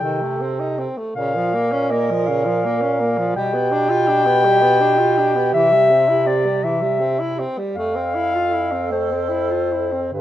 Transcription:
Already playing: clarinet G5
0.01 bass clarinet C3, tenor saxophone D#3, alto saxophone A4
0.22 tenor saxophone A3
0.41 tenor saxophone C4
0.60 tenor saxophone D#4
0.78 tenor saxophone C4
0.97 tenor saxophone A3
1.16 bass clarinet A#2, tenor saxophone C#3, alto saxophone A#4, clarinet F5
1.36 tenor saxophone F3
1.54 tenor saxophone A#3
1.72 tenor saxophone C#4
1.90 tenor saxophone A#3, clarinet D#5
2.11 tenor saxophone F3
2.27 tenor saxophone C#3, clarinet F5
2.46 tenor saxophone F3
2.65 tenor saxophone A#3
2.82 tenor saxophone C#4
3.00 tenor saxophone A#3
3.18 tenor saxophone F3
3.35 bass clarinet B2, tenor saxophone G3, alto saxophone G4, clarinet G5
3.54 tenor saxophone B3
3.72 tenor saxophone D4
3.89 tenor saxophone F4
4.08 tenor saxophone D4
4.26 tenor saxophone B3
4.45 tenor saxophone G3
4.62 tenor saxophone B3
4.80 tenor saxophone D4
4.98 tenor saxophone F4
5.18 tenor saxophone D4
5.35 tenor saxophone B3
5.54 bass clarinet C3, tenor saxophone E3, clarinet E5
5.72 tenor saxophone G3
5.90 tenor saxophone C4
6.09 tenor saxophone E4
6.27 tenor saxophone C4, clarinet D5
6.46 tenor saxophone G3
6.63 tenor saxophone E3, clarinet E5
6.82 tenor saxophone G3
7.00 tenor saxophone C4
7.19 tenor saxophone E4
7.39 tenor saxophone C4
7.58 tenor saxophone G3
7.76 bass clarinet F2, tenor saxophone A3, alto saxophone A4, clarinet F5
7.95 tenor saxophone C4
8.15 tenor saxophone E4
8.35 tenor saxophone F4
8.53 tenor saxophone E4
8.72 tenor saxophone C4
8.91 tenor saxophone A3, clarinet C5
9.12 tenor saxophone C4
9.29 tenor saxophone E4
9.51 tenor saxophone F4
9.72 tenor saxophone E4
9.92 tenor saxophone C4
10.12 bass clarinet G2, tenor saxophone D3, alto saxophone G4, clarinet B4

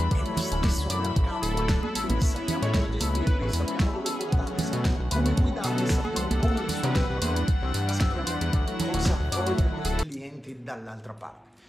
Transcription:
Already playing: string section B5
0.10 analog synth bass D2, analog synth pad F#3 A3 E4 C#5, clean electric guitar D4, kick, closed hi-hat
0.25 clean electric guitar A3, closed hi-hat
0.37 open hi-hat, low conga
0.51 analog synth bass D1, analog synth pad F#3 A3 C#4 E4, clean electric guitar C#4, closed hi-hat
0.63 clean electric guitar D4, kick, snare, closed hi-hat
0.78 analog synth bass D2
0.90 analog synth bass F#2, analog synth pad F#3 A3 E4, clean electric guitar D5, open hi-hat
1.04 clean electric guitar C#4, closed hi-hat
1.16 analog synth bass A1, kick, closed hi-hat
1.30 analog synth pad F#3 A3 E4, clean electric guitar D4
1.42 analog synth bass D1, analog synth lead A4, open hi-hat
1.57 clean electric guitar A3, closed hi-hat
1.68 analog synth pad F#3 A3 C#4 E4, clean electric guitar D4, kick, snare, closed hi-hat
1.83 analog synth pad G#3 B3 C#4 E4, clean electric guitar D4, analog synth lead A4, high conga
1.95 analog synth bass A1, clean electric guitar A4, open hi-hat
2.09 analog synth bass A1, closed hi-hat, high conga
2.21 clean electric guitar A3, analog synth pad B3 C#4 E4, kick, closed hi-hat
2.36 clean electric guitar E3, closed hi-hat
2.48 open hi-hat, low conga
2.62 analog synth bass A2, analog synth pad G#3 B3 C#4 E4, clean electric guitar G#3, analog synth lead C#5, closed hi-hat
2.74 clean electric guitar A3, analog synth lead C#5, kick, snare, closed hi-hat
2.89 analog synth bass A1
3.00 analog synth bass C#2, analog synth pad B3 C#4 E4, clean electric guitar A4, open hi-hat, high conga
3.14 clean electric guitar G#3, closed hi-hat
3.26 analog synth lead B4, kick, closed hi-hat
3.41 analog synth bass A1, analog synth pad G#3 B3 C#4 E4, clean electric guitar A3, analog synth lead B4
3.53 analog synth bass E2, analog synth pad G#3 B3 C#4 E4, open hi-hat
3.67 clean electric guitar E3, analog synth pad G#3 B3 C#4 E4, closed hi-hat
3.79 clean electric guitar A3, kick, snare, closed hi-hat
3.93 clean electric guitar A3, analog synth pad B3 C#4 G#4
4.05 clean electric guitar A4, open hi-hat
4.21 closed hi-hat
4.32 analog synth bass B1, analog synth pad D3 F#3 A3 C#4, clean electric guitar B3, string section F#5, kick, closed hi-hat
4.46 clean electric guitar F#3, closed hi-hat
4.58 open hi-hat, low conga
4.73 analog synth bass B2, analog synth pad D3 F#3 A3 C#4, clean electric guitar A3, closed hi-hat
4.85 clean electric guitar B3, kick, snare, closed hi-hat
5.00 analog synth bass B1
5.11 analog synth bass D2, analog synth pad D3 F#3 A3 C#4, clean electric guitar B4, open hi-hat
5.25 clean electric guitar A3, closed hi-hat
5.37 analog synth bass F#2, kick, closed hi-hat
5.51 analog synth pad D3 F#3 A3 C#4, clean electric guitar B3
5.64 analog synth bass B2, analog synth lead A4, open hi-hat
5.78 clean electric guitar F#3, closed hi-hat
5.89 analog synth pad D3 F#3 A3 C#4, clean electric guitar B3, kick, snare, closed hi-hat
6.04 analog synth pad E3 G3 B3 D4, clean electric guitar B3, analog synth lead A4, high conga
6.16 analog synth bass C2, clean electric guitar C5, open hi-hat
6.31 analog synth bass C2, analog synth lead A4, closed hi-hat, high conga
6.42 analog synth pad E3 G3 D4, clean electric guitar C4, kick, closed hi-hat
6.57 clean electric guitar G3, closed hi-hat
6.69 open hi-hat, low conga
6.83 analog synth bass C3, analog synth pad E3 G3 B3 D4, clean electric guitar B3, analog synth lead B4, closed hi-hat
6.95 clean electric guitar C4, kick, snare, closed hi-hat
7.10 analog synth bass C2
7.21 analog synth bass E2, analog synth pad E3 G3 D4, clean electric guitar C5, open hi-hat, high conga
7.36 clean electric guitar B3, closed hi-hat
7.48 kick, closed hi-hat
7.62 analog synth bass C2, analog synth pad E3 G3 D4, clean electric guitar C4
7.74 analog synth bass G2, open hi-hat
7.89 clean electric guitar G3, closed hi-hat
8.00 analog synth pad E3 G3 B3 D4, clean electric guitar C4, kick, snare, closed hi-hat
8.15 analog synth bass C2, analog synth pad E3 G3 D4 B4, clean electric guitar C4
8.27 analog synth bass E2, clean electric guitar C5, open hi-hat
8.41 analog synth bass E2, closed hi-hat
8.53 analog synth bass D2, analog synth pad F#3 A3 E4 C#5, clean electric guitar D4, kick, closed hi-hat
8.67 clean electric guitar A3, closed hi-hat
8.80 open hi-hat, low conga
8.93 analog synth bass D1, analog synth pad F#3 A3 C#4 E4, clean electric guitar C#4, closed hi-hat
9.05 clean electric guitar D4, kick, snare, closed hi-hat
9.20 analog synth bass D2
9.32 analog synth bass F#2, analog synth pad F#3 A3 E4, clean electric guitar D5, open hi-hat
9.46 clean electric guitar C#4, closed hi-hat
9.58 analog synth bass A1, kick, closed hi-hat
9.72 analog synth pad F#3 A3 E4, clean electric guitar D4
9.84 analog synth bass D1, analog synth lead A4, open hi-hat
9.99 clean electric guitar A3, closed hi-hat

